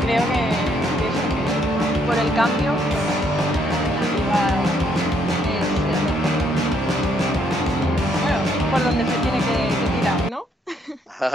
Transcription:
0.00 picked electric bass C3, overdriven electric guitar C3 G3 C4, kick, crash
0.17 picked electric bass F1, overdriven electric guitar F2 C3 F3, snare
0.34 picked electric bass F1, overdriven electric guitar F2 C3 F3, kick, crash
0.50 picked electric bass F1, overdriven electric guitar F2 C3 F3, snare
0.66 picked electric bass F1, overdriven electric guitar F2 C3 F3, kick, crash
0.82 picked electric bass F1, overdriven electric guitar F2 C3 F3, snare
0.98 picked electric bass F1, overdriven electric guitar F2 C3 F3, kick, crash
1.15 picked electric bass F1, overdriven electric guitar F2 C3 F3, snare
1.30 picked electric bass C2, overdriven electric guitar F2 C3 F3, kick, crash
1.45 picked electric bass D2, overdriven electric guitar D3 A3 D4, snare
1.61 picked electric bass D2, overdriven electric guitar D3 A3 D4, kick, crash
1.76 overdriven electric guitar D3 A3 D4, snare
1.92 picked electric bass D2, overdriven electric guitar D3 A3 D4, kick, crash
2.09 picked electric bass D2, overdriven electric guitar D3 A3 D4, snare
2.25 picked electric bass G2, overdriven electric guitar D3 A3 D4, kick, crash
2.42 overdriven electric guitar D3 A3 D4, snare
2.57 overdriven electric guitar D3 A3 D4, picked electric bass D3, kick, crash
2.72 picked electric bass D2, overdriven electric guitar D3 A3 D4
2.77 snare
2.87 picked electric bass G1, overdriven electric guitar G2 D3 G3, kick, crash
3.06 picked electric bass G1, snare
3.22 picked electric bass G1, kick, crash
3.37 overdriven electric guitar G2 D3 G3, snare
3.52 picked electric bass D#2, overdriven electric guitar D#3 A#3 D#4, kick, crash
3.69 picked electric bass D#2, snare
3.85 picked electric bass A#2, kick, crash
3.99 picked electric bass A#2, overdriven electric guitar D#3 A#3 D#4, snare
4.16 picked electric bass C2, overdriven electric guitar C3 G3 C4, kick, crash
4.31 picked electric bass C2, snare
4.49 picked electric bass C2, kick, crash
4.64 picked electric bass E2, overdriven electric guitar C3 G3 C4, snare
4.79 picked electric bass F1, overdriven electric guitar F2 C3 F3, kick, crash
4.96 picked electric bass F1, snare
5.11 picked electric bass F1, kick, crash
5.26 picked electric bass F1, overdriven electric guitar F2 C3 F3, snare
5.41 picked electric bass G1, overdriven electric guitar G2 D3 G3, kick, crash
5.60 picked electric bass G1, snare
5.76 picked electric bass D2, kick, crash
5.91 overdriven electric guitar G2 D3 G3, snare
6.05 picked electric bass D#2, overdriven electric guitar D#3 A#3 D#4, kick, crash
6.24 picked electric bass D#2, snare
6.40 picked electric bass A#2, kick, crash
6.54 picked electric bass D2, overdriven electric guitar D#3 A#3 D#4, snare
6.69 picked electric bass C2, overdriven electric guitar C3 G3 C4, kick, crash
6.87 picked electric bass C2, snare
7.03 picked electric bass C2, kick, crash
7.17 picked electric bass C2, overdriven electric guitar C3 G3 C4, snare
7.33 picked electric bass F1, overdriven electric guitar F2 C3 F3, kick, crash
7.50 picked electric bass F1, snare
7.66 picked electric bass F1, kick, snare
7.81 picked electric bass D2, overdriven electric guitar F2 C3 F3, floor tom
7.96 picked electric bass G1, overdriven electric guitar G2 D3 G3, kick, crash
8.13 picked electric bass G1, snare
8.28 picked electric bass G1, kick, crash
8.44 overdriven electric guitar G2 D3 G3, snare
8.59 picked electric bass D#2, overdriven electric guitar D#3 A#3 D#4, kick, crash
8.76 picked electric bass D#2, snare
8.91 picked electric bass A#2, kick, crash
9.06 picked electric bass A#2, overdriven electric guitar D#3 A#3 D#4, snare
9.21 picked electric bass C2, overdriven electric guitar C3 G3 C4, kick, crash
9.39 picked electric bass C2, snare
9.53 picked electric bass C2, kick, crash
9.69 picked electric bass C2, overdriven electric guitar C3 G3 C4, snare
9.85 picked electric bass F1, overdriven electric guitar F2 C3 F3, kick, crash
10.02 picked electric bass F1, snare
10.18 picked electric bass F1, kick, crash

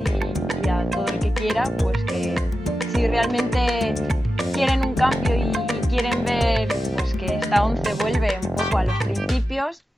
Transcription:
Already playing: analog synth pad D#3 A3 F4 G4
0.06 tuba G1, finger snap, kick, cross-stick, low conga, shaker
0.22 clean electric guitar A4, high conga
0.34 tuba F1, fm electric piano D#3 A3 D4 G4, high conga, low conga, shaker
0.50 clean electric guitar A4, finger snap, cross-stick, shaker
0.63 tuba A#1, fm electric piano F3 A#3 D4 A4, analog synth pad F3 A#3 A4, clean electric guitar A#4, kick, shaker
0.92 clean electric guitar C5, marimba F5, high conga, shaker
1.07 tuba A1, fm electric piano F3 A#3 D4 A4, clean electric guitar D5, finger snap, cross-stick, shaker
1.21 kick, shaker
1.36 finger snap, cross-stick
1.50 tuba A#1, clean electric guitar C5, finger snap, cross-stick, high conga, shaker
1.65 high conga, shaker
1.79 marimba A#4, kick, low conga, shaker
1.94 clean electric guitar A#4, mid tom
2.08 tuba F2, marimba C5, clean electric guitar D5, finger snap, cross-stick, open hi-hat, shaker
2.23 high conga, shaker
2.36 clean electric guitar C5, finger snap, kick, cross-stick, shaker
2.52 high conga
2.65 fm electric piano F3 A#3 D4 A4, marimba D5, high conga, low conga, shaker
2.81 finger snap, cross-stick, shaker
2.94 tuba A#1, fm electric piano F3 A#3 D4 A4, clean electric guitar A#4, kick, shaker
3.23 clean electric guitar C5, high conga, shaker
3.38 tuba A#1, fm electric piano F3 A#3 D4 A4, clean electric guitar D5, finger snap, cross-stick, shaker
3.52 clean electric guitar A#4, kick, shaker
3.68 finger snap, cross-stick
3.81 tuba D2, high conga, shaker
3.96 high conga, shaker
4.10 clean electric guitar A4, kick, low conga, shaker
4.25 mid tom
4.39 tuba F2, clean electric guitar D5, finger snap, cross-stick, open hi-hat, shaker
4.54 clean electric guitar A#4, high conga, shaker
4.67 finger snap, kick, cross-stick, shaker
4.83 clean electric guitar A4, high conga
4.96 tuba F1, fm electric piano D#3 A3 D4 G4, analog synth pad F3 A3 G4, high conga, low conga, shaker
5.11 clean electric guitar A4, finger snap, cross-stick, shaker
5.25 fm electric piano D#3 A3 D4 G4, clean electric guitar A4, kick, shaker
5.54 clean electric guitar C5, marimba F5, high conga, shaker
5.69 tuba G1, fm electric piano D#3 A3 D4 G4, clean electric guitar D5, finger snap, cross-stick, shaker
5.83 kick, shaker
5.98 finger snap, cross-stick
6.12 tuba F1, clean electric guitar C5, finger snap, cross-stick, high conga, shaker
6.26 high conga, shaker
6.41 marimba C5, kick, low conga, shaker
6.56 clean electric guitar A4, mid tom
6.70 tuba C2, clean electric guitar D5, marimba D5, finger snap, cross-stick, open hi-hat, shaker
6.85 high conga, shaker
6.98 clean electric guitar C5, finger snap, kick, cross-stick, shaker
7.14 high conga
7.27 fm electric piano D#3 A3 D4 G4, marimba D#5, high conga, low conga, shaker
7.42 finger snap, cross-stick, shaker
7.56 tuba F1, fm electric piano D3 D#3 A3 G4, clean electric guitar A4, kick, shaker
7.84 clean electric guitar C5, open hi-hat, high conga, shaker
8.00 tuba F1, fm electric piano D#3 A3 D4 G4, clean electric guitar C5, finger snap, cross-stick, shaker
8.14 clean electric guitar A4, kick, shaker
8.29 finger snap, cross-stick
8.42 tuba F1, high conga, shaker
8.57 horn section D#3 D4 G4, high conga, shaker
8.71 tuba A1, clean electric guitar C5, kick, low conga, shaker
8.86 horn section D#3 D4 G4, mid tom
9.00 tuba C2, clean electric guitar A4, finger snap, cross-stick, mid tom, shaker
9.15 tuba G1, clean electric guitar G4, high conga, shaker
9.29 kick, snare

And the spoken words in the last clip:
y, a todo el que quiera, pues que si realmente quieren un cambio y, quieren ver pues que esta once vuelve un poco a los principios,